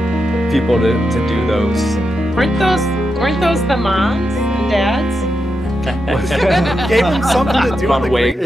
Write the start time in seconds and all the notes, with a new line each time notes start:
Already playing: D#2 F#3 A#3 D#4 F#4 A#4
0.13 D#4
0.34 A#4
0.54 D#4
0.72 A#2 F3 C4
0.94 D#4
1.15 D#3 A#4
1.35 F#4
1.56 G#3 A#3 A#4
1.76 D#4
1.97 F#3 A#4
2.17 D#4
2.36 C#2 F3 C4
2.57 F4
2.77 C5
2.96 G#4
3.16 F3 C#4 C5
3.36 F4
3.55 A#3 C5
3.76 F4
3.96 G#2 G#3 C4
4.16 F4
4.36 A#3 C5
4.58 G#4
4.79 G#3 C5
5.00 F4
5.22 F#3 C5
5.43 F4
5.64 C#2 F3 C#4
5.86 C4
6.07 C5
6.29 G#4
6.49 C5
6.71 F4
6.92 C5
7.13 F4
7.34 G#2
7.56 F4
7.78 C5
7.99 G#4
8.21 C5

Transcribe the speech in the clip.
people to to do those? weren't those weren't those the moms and dads? Gave them something to do On with the wigs.